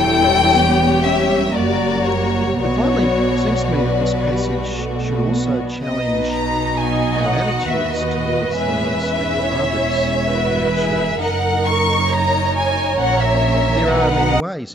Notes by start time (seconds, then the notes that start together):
Already playing: E1 E2 E4 A4 C#5 G5
0.07 G3
0.55 B3 G4
1.05 C#4 E5
1.55 F#1 F#2 A#3 F#4 A#4 D5
2.06 C#5
2.60 B1 B2 F#3 B3 F#4 C#5 D5
3.71 F#3 B4
4.25 G3
4.79 A3
5.33 B3
5.84 B1 B2 D#4 B4 D#5
6.32 A#5
6.76 F#4 D#5 G#5
7.24 F#5
7.67 D#2 B3 B4 E5
7.91 D#5
8.54 E1 E2 C#4 G#4 E5
9.00 E4
9.42 C#5
10.30 E4 F#4 B4
10.74 G#4
11.19 F#1 F#2 D#4 A#4 F#5
11.66 C#6
12.10 C#5 A#5
12.56 G#5
12.98 A#1 A#2 C#4 F#5
13.20 E5
13.86 B1 B2 D#4 B4 F#5
14.30 D#5